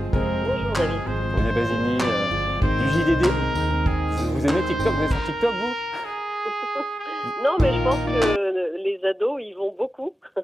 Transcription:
Already playing: G#3 C4 F4 G#4 C5
0.00 F3 G#3 C4
0.13 F1 F2 C3 F3 G#3 C4 F4 G#4 A#4, kick
0.23 C5
0.45 F3 G#3 C4 G#4
0.61 G1
0.75 F2 C3 F3 G#3 C4 G#4, clap
0.91 F3 G#3 C4 G#4
1.06 G#1 F3 G#3 C4 G#4 C5
1.22 F3 G#3 C4 G#4
1.37 F4, kick
1.69 F3 G#3 C4 G#4
2.00 F2 C3 F3 G#3 C4 G#4 D5, clap
2.31 G1 F3 G#3 C4 F4 G#4
2.47 F3 G#3 C4 G#4
2.60 G#1 G#2 D#3 G#3 C4 D#4 G#4 C5, kick
2.64 C5
2.93 D#3 G#3 C4 D#4 G#4, tambourine
3.09 C2
3.24 G#2 D#3 G#3 C4 D#4 G#4 A#4, clap
3.39 G#3 C4 D#4 G#4
3.54 D#2 D#3 G#3 C4 D#4 G#4, tambourine
3.70 G#3 C4 D#4 G#4
3.86 C4 G#4, kick
4.16 D#3 G#3 C4 D#4 G#4, tambourine
4.48 G#2 D#3 G#3 C4 D#4 G#4 C5, clap
4.78 G1 G#3 C4 D#4 G#4, tambourine
4.94 G#3 C4 D#4 G#4
5.11 A#4, kick, crash
6.05 G#4
6.99 G#4
7.58 A#1 A#2 D#3 A#3 D#4 F4 F5, kick
7.62 A#4
7.74 A#3 D#4 F4
7.91 D#4, tambourine
8.05 A#3 D#4 F4 D5
8.22 A#2 D#3 A#3 D#4 F4, clap

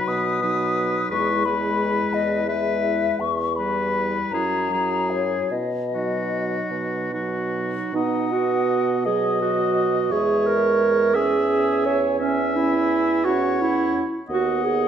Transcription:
Already playing: F#3 D#4 B4
0.08 B2 D#6
0.42 F#3 D#4 B4
1.11 E2 G#3 E4 B4 C#6
1.45 G#3 E4 B4 B5
2.13 E2 D#5
2.47 G#3 E4 B4 E5
3.20 E2 C#6
3.56 G3 E4 B4 B5
4.32 F#2 F#3 E4 G#4 A#5
4.71 F#3 E4 G#4
5.10 C#5
5.51 B2 D#5
5.94 F#3 D#4 F#4
6.71 B2
7.12 F#3 D#4 F#4
7.93 B2 B3 D#4 D#5 F#5
8.32 F#4
9.05 F#3 G#4 D#5
9.42 F#4
10.11 E2 G#3 G#4 C#5 E5
10.47 A#4
11.14 C#4 G#4 E5 G#5
11.86 C#5
12.20 C#4 E5 G#5
12.56 E4
13.24 C#4 F#4 C#5 F#5
13.61 E4
14.28 D#2 B3 F#4 D#5 F#5
14.64 G#4

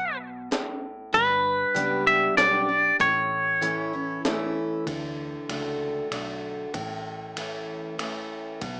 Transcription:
Already playing: B1 B2 F#5
0.51 A2, snare, closed hi-hat
1.13 G1 G2 B4, kick, closed hi-hat
1.75 C#2 G3 B3 D4 G4, closed hi-hat
2.07 E5
2.37 B1 G3 B3 D4 G4 D5, snare, closed hi-hat
2.69 D4 G4
3.00 A1 A2 C#5, kick, closed hi-hat
3.61 E3 A3 C#4 E4, closed hi-hat
3.93 C#4 E4
4.25 E3 A3 C#4 E4, snare, closed hi-hat
4.86 D2 D3, kick, ride
5.49 C#2 A3 D4 F#4, finger snap, ride
6.11 B1 D3 A3 D4 F#4, finger snap, ride
6.74 A1 A2, kick, ride
7.36 E3 A3 C#4 E4, finger snap, ride
7.98 E3 A3 C#4 E4, finger snap, ride
8.61 B1 B2, kick, ride

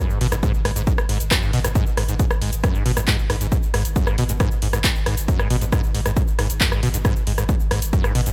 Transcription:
0.00 F#2
0.10 G#1 G#2, shaker
0.21 G#1 B2, open hi-hat
0.32 G#1 G#2, cross-stick, closed hi-hat, shaker
0.43 G#2, kick, closed hi-hat, shaker
0.54 G#1, shaker
0.65 G#1 G#2, cross-stick, open hi-hat
0.76 G#1 G#2, closed hi-hat, shaker
0.87 G#2, kick, closed hi-hat, shaker
0.98 G#1, cross-stick, shaker
1.09 G#1 G#2, open hi-hat
1.20 G#1, closed hi-hat, shaker
1.31 F#2, kick, cross-stick, clap, closed hi-hat, shaker
1.42 G#1 G#2, shaker
1.53 G#1 B2, open hi-hat
1.64 G#1 G#2, cross-stick, closed hi-hat, shaker
1.75 G#2, kick, closed hi-hat, shaker
1.86 G#1, shaker
1.97 G#1 G#2, cross-stick, open hi-hat
2.09 G#1 G#2, closed hi-hat, shaker
2.19 G#2, kick, closed hi-hat, shaker
2.31 G#1, cross-stick, shaker
2.42 G#1 G#2, open hi-hat
2.53 G#1, closed hi-hat, shaker
2.64 F#2, kick, cross-stick, closed hi-hat, shaker
2.75 G#1 G#2, shaker
2.86 G#1 B2, open hi-hat
2.97 G#1 G#2, cross-stick, closed hi-hat, shaker
3.08 G#2, kick, clap, closed hi-hat, shaker
3.19 G#1, shaker
3.30 G#1 G#2, cross-stick, open hi-hat
3.41 G#1 G#2, closed hi-hat, shaker
3.52 G#2, kick, closed hi-hat, shaker
3.63 G#1, shaker
3.74 G#1 G#2, cross-stick, open hi-hat
3.85 G#1, closed hi-hat, shaker
3.96 F#2, kick, closed hi-hat, shaker
4.07 G#1 G#2, cross-stick, shaker
4.18 G#1 B2, open hi-hat
4.29 G#1 G#2, closed hi-hat, shaker
4.40 G#2, kick, cross-stick, closed hi-hat, shaker
4.51 G#1, shaker
4.62 G#1 G#2, open hi-hat
4.73 G#1 G#2, cross-stick, closed hi-hat, shaker
4.84 G#2, kick, clap, closed hi-hat, shaker
4.95 G#1, shaker
5.06 G#1 G#2, cross-stick, open hi-hat
5.17 G#1, closed hi-hat, shaker
5.28 F#2, kick, closed hi-hat, shaker
5.39 G#1 G#2, cross-stick, shaker
5.50 G#1 B2, open hi-hat
5.61 G#1 G#2, closed hi-hat, shaker
5.72 G#2, kick, cross-stick, closed hi-hat, shaker
5.84 G#1, shaker
5.95 G#1 G#2, open hi-hat
6.06 G#1 G#2, cross-stick, closed hi-hat, shaker
6.17 G#2, kick, closed hi-hat, shaker
6.28 G#1, shaker
6.39 G#1 G#2, cross-stick, open hi-hat
6.50 G#1, closed hi-hat, shaker
6.61 F#2, kick, clap, closed hi-hat, shaker
6.72 G#1 G#2, cross-stick, shaker
6.83 G#1 B2, open hi-hat
6.94 G#1 G#2, closed hi-hat, shaker
7.05 G#2, kick, cross-stick, closed hi-hat, shaker
7.16 G#1, shaker
7.27 G#1 G#2, open hi-hat
7.38 G#1 G#2, cross-stick, closed hi-hat, shaker
7.49 G#2, kick, closed hi-hat, shaker
7.60 G#1, shaker
7.71 G#1 G#2, cross-stick, open hi-hat
7.82 G#1, closed hi-hat, shaker
7.93 F#2, kick, closed hi-hat, shaker
8.04 G#1 G#2, cross-stick, shaker
8.15 G#1 B2, open hi-hat
8.26 G#1 G#2, closed hi-hat, shaker

